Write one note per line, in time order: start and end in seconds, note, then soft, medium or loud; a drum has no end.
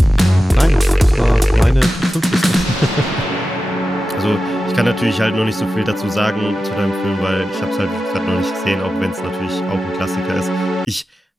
0.00 0.18 F#1 loud
0.19 0.38 F#2 loud
0.19 snare loud
0.19 closed hi-hat medium
0.19 ride medium
0.40 0.49 F#2 loud
0.50 1.10 F#1 loud
0.50 kick medium
0.50 closed hi-hat medium
0.60 closed hi-hat medium
0.60 ride soft
0.81 open hi-hat loud
0.91 closed hi-hat medium
1.01 kick loud
1.01 closed hi-hat medium
1.01 ride medium
1.11 1.51 G1 loud
1.42 closed hi-hat medium
1.42 ride soft
1.52 1.71 A1 loud
1.62 kick loud
1.62 closed hi-hat medium
1.83 snare loud
1.83 closed hi-hat medium
1.83 ride medium
2.03 snare medium
2.13 closed hi-hat medium
2.23 snare medium
2.23 closed hi-hat medium
2.23 ride soft
2.34 snare medium
2.44 snare medium
2.44 open hi-hat loud
2.54 snare medium
2.54 closed hi-hat medium
2.64 5.88 F#3 medium
2.64 5.88 C#4 medium
2.64 5.88 A4 medium
2.64 downlifter medium
5.91 7.52 G3 medium
5.91 7.52 D4 medium
5.91 9.14 B4 medium
7.54 9.16 A3 medium
7.54 9.16 C#4 medium
9.17 10.85 F#3 medium
9.17 10.85 C#4 medium
9.17 10.85 A4 medium